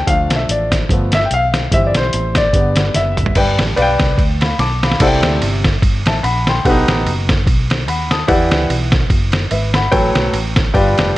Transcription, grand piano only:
0.07 F3 A3 D4 F5
0.36 E5
0.51 D5
0.90 F3 A3 B3
1.15 E5
1.25 G5
1.34 F5
1.71 E3 G3 C4 E5
1.87 D5
1.97 C5
2.37 D5
2.54 D3 G3 B3
2.96 E5
3.36 G2 B4 D5 G5
3.76 B4 D5 F5
3.82 G5
4.42 F5 B5
4.60 A5 D6
4.83 F5 B5
5.01 C3 E4 A4 C5 D5 F#5
5.07 G5
6.07 E5 A5
6.23 F#5 B5
6.48 G5 C6
6.65 B2 D4 G4 A4 B4 F#5
6.70 D#4
7.88 F#5 B5
8.11 A5 D#6
8.27 E3 E4 G4 B4 D5 F#5
9.51 B4 E5
9.74 F#5 B5
9.91 A2 F#3 A4 B4 C#5 G5
10.74 G2 F4 G4 B4 D5 G5

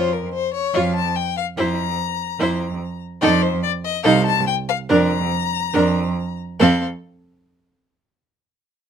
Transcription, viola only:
Already playing: F4
0.74 F4
1.57 E4
2.39 E4
3.21 D#4
4.05 D#4
4.89 D4
5.73 D4
6.60 C4

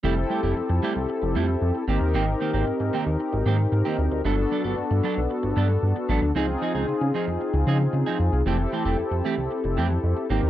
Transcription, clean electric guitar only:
0.03 G3 A3 E4 G4
0.17 muted clean electric guitar stroke
0.30 G3 A3 E4 G4
0.43 G3 A3 E4 G4
0.56 muted clean electric guitar stroke
0.70 muted clean electric guitar stroke
0.82 G3 A3 E4 G4
0.96 muted clean electric guitar stroke
1.09 muted clean electric guitar stroke
1.22 muted clean electric guitar stroke
1.35 G3 A3 E4 G4
1.48 muted clean electric guitar stroke
1.75 muted clean electric guitar stroke
1.88 D#3 A#3 C4 G4
2.01 muted clean electric guitar stroke
2.14 D#3 A#3 C4 G4
2.27 muted clean electric guitar stroke
2.40 D#3 A#3 C4 G4
2.53 D#3 A#3 C4 G4
2.67 muted clean electric guitar stroke
2.80 muted clean electric guitar stroke
2.93 D#3 A#3 C4 G4
3.07 muted clean electric guitar stroke
3.20 muted clean electric guitar stroke
3.33 muted clean electric guitar stroke
3.46 D#3 A#3 C4 G4
3.59 muted clean electric guitar stroke
3.72 muted clean electric guitar stroke
3.85 D#3 A#3 C4 G4
4.12 muted clean electric guitar stroke
4.25 F#3 B3 D4 A4
4.38 muted clean electric guitar stroke
4.51 F#3 B3 D4 A4
4.64 F#3 B3 D4 A4
4.78 muted clean electric guitar stroke
4.91 muted clean electric guitar stroke
5.03 F#3 B3 D4 A4
5.17 muted clean electric guitar stroke
5.30 muted clean electric guitar stroke
5.43 muted clean electric guitar stroke
5.56 F#3 B3 D4 A4
5.70 muted clean electric guitar stroke
5.96 muted clean electric guitar stroke
6.09 F#3 B3 D4 A4
6.22 muted clean electric guitar stroke
6.35 F3 C4 D#4 G#4
6.48 muted clean electric guitar stroke
6.61 F3 C4 D#4 G#4
6.75 F3 C4 D#4 G#4
6.88 muted clean electric guitar stroke
7.01 muted clean electric guitar stroke
7.14 F3 C4 D#4 G#4
7.28 muted clean electric guitar stroke
7.41 muted clean electric guitar stroke
7.54 muted clean electric guitar stroke
7.67 F3 C4 D#4 G#4
7.80 muted clean electric guitar stroke
7.93 muted clean electric guitar stroke
8.06 F3 C4 D#4 G#4
8.33 muted clean electric guitar stroke
8.46 E3 A3 C4 G4
8.59 muted clean electric guitar stroke
8.72 E3 A3 C4 G4
8.85 E3 A3 C4 G4
9.12 muted clean electric guitar stroke
9.25 E3 A3 C4 G4
9.38 muted clean electric guitar stroke
9.51 muted clean electric guitar stroke
9.64 muted clean electric guitar stroke
9.77 E3 A3 C4 G4
9.90 muted clean electric guitar stroke
10.17 muted clean electric guitar stroke
10.30 D#3 A#3 C4 G4
10.43 muted clean electric guitar stroke

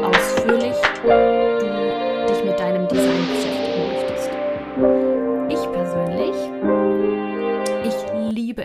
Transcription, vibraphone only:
0.60 D5
1.07 C5
1.42 A#4
1.77 A#4
2.00 C5
2.23 A#4
2.46 D5
2.93 G4
3.28 G#4
3.63 A#4
4.33 D5
4.79 C5
5.14 A#4
5.49 A#4
5.72 C5
6.18 D5
6.65 G4
7.00 G#4
7.35 A#4
7.58 C5
8.05 D5

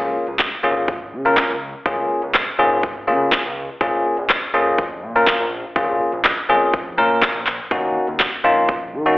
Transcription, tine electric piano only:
Already playing: A#3 C#4 F4 G#4
0.63 A#3 C#4 F4 G#4
1.25 A#3 C#4 F4 A#4
1.86 A#3 C#4 F4 G#4
2.59 A#3 C#4 F4 G#4
3.07 A#3 C#4 F4 G#4
3.81 A#3 C#4 F4 G#4
4.54 A#3 C#4 F4 G#4
5.16 A#3 C#4 F4 A#4
5.76 A#3 C#4 F4 G#4
6.49 A#3 C#4 F4 G#4
6.98 A#3 C#4 F4 A#4
7.71 A#3 C#4 D#4 F#4
8.44 A#3 C#4 D#4 F4
9.06 A#3 C#4 D#4 F#4

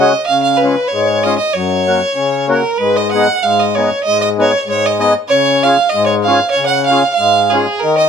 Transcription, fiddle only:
Already playing: D#5
0.26 F5
0.42 F5
0.57 B4
0.87 C#5
1.23 D#5
1.38 D#5
1.54 C#5
2.51 A#4
2.78 B4
2.96 D#5
3.12 F#5
3.43 F5
3.60 D#5
3.75 C#5
4.04 D#5
4.21 D#5
4.40 C#5
4.70 C#5
4.86 D#5
5.01 D#5
5.28 C#5
5.63 F5
5.89 D#5
6.06 C#5
6.23 F5
6.51 C#5
6.66 F#5
6.86 F5
7.14 F5
7.50 G#4
7.79 A#4
7.98 D#5

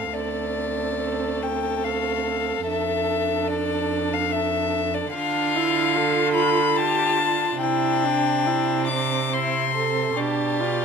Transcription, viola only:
Already playing: C4
0.16 C4
2.68 D4
5.16 D4
5.56 E4
5.95 F4
6.77 F4
7.61 E4
8.04 D4
8.47 E4
8.89 C4
10.18 D4
10.61 F4

